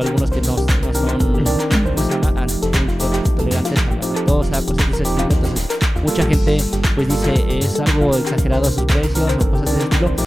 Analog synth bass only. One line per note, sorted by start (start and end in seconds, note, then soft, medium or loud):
0.18 0.52 C2 loud
0.57 1.16 C2 medium
1.20 1.40 G1 medium
1.46 1.56 C2 loud
1.86 1.94 C2 loud
1.97 2.08 A#1 medium
2.23 2.57 F1 loud
2.63 3.21 F1 medium
3.39 3.48 C2 medium
3.51 3.62 F2 medium
3.91 3.99 A1 loud
4.28 4.62 D#1 loud
4.68 5.26 D#1 medium
5.31 5.50 D#2 medium
5.56 5.67 D#1 loud
5.96 6.05 D#2 loud
6.21 6.30 A#1 medium
6.33 6.67 G1 loud
6.73 7.31 G1 medium
7.50 7.58 D1 medium
7.61 7.72 G2 medium
8.01 8.10 A#1 loud
8.38 8.72 C2 loud
8.78 9.36 C2 medium
9.41 9.61 G1 medium
9.66 9.77 C2 loud
10.06 10.15 C2 loud
10.18 10.25 A#1 medium